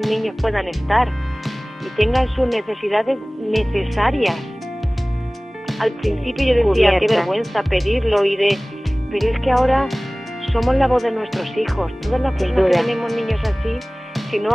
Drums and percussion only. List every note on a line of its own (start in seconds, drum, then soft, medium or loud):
0.03 snare loud
0.03 closed hi-hat medium
0.39 kick medium
0.39 closed hi-hat soft
0.73 closed hi-hat medium
1.43 snare loud
1.43 closed hi-hat medium
1.80 snare soft
2.01 kick loud
2.15 kick medium
2.15 closed hi-hat loud
2.52 closed hi-hat medium
3.56 kick loud
3.56 closed hi-hat medium
3.92 shaker medium
4.26 snare loud
4.26 closed hi-hat medium
4.61 shaker medium
4.83 kick loud
4.98 kick medium
4.98 closed hi-hat loud
5.34 shaker medium
5.68 snare loud
5.68 closed hi-hat medium
6.03 kick medium
6.03 closed hi-hat soft
6.03 shaker soft
6.38 closed hi-hat medium
6.74 shaker medium
7.08 snare loud
7.08 closed hi-hat medium
7.44 snare soft
7.44 shaker medium
7.66 kick loud
7.80 closed hi-hat medium
8.17 shaker medium
8.50 snare loud
8.50 closed hi-hat medium
8.86 kick loud
8.86 closed hi-hat soft
8.86 shaker soft
9.21 kick loud
9.21 closed hi-hat medium
9.57 shaker medium
9.91 snare loud
9.91 closed hi-hat medium
10.26 shaker medium
10.48 kick loud
10.62 kick loud
10.62 closed hi-hat loud
10.99 shaker medium
11.33 snare loud
11.33 closed hi-hat medium
11.68 kick medium
11.68 closed hi-hat soft
11.68 shaker soft
12.03 closed hi-hat medium
12.39 shaker medium
12.73 snare loud
12.73 closed hi-hat medium
13.09 snare soft
13.09 shaker medium
13.30 kick loud
13.45 kick medium
13.45 closed hi-hat loud
13.81 closed hi-hat medium
13.81 shaker medium
14.15 snare loud
14.15 closed hi-hat medium